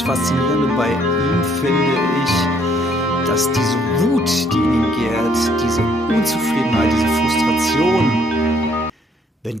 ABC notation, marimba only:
X:1
M:7/8
L:1/8
Q:1/4=94
K:Fdor
V:1 name="Marimba"
C A C A C A C | C A C A C A C | E G B, G B, G B, | E G B, G B, G B, |]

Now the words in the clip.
Faszinierende bei ihm finde ich, dass diese Wut, die in ihm gärt, diese Unzufriedenheit, diese Frustration, wenn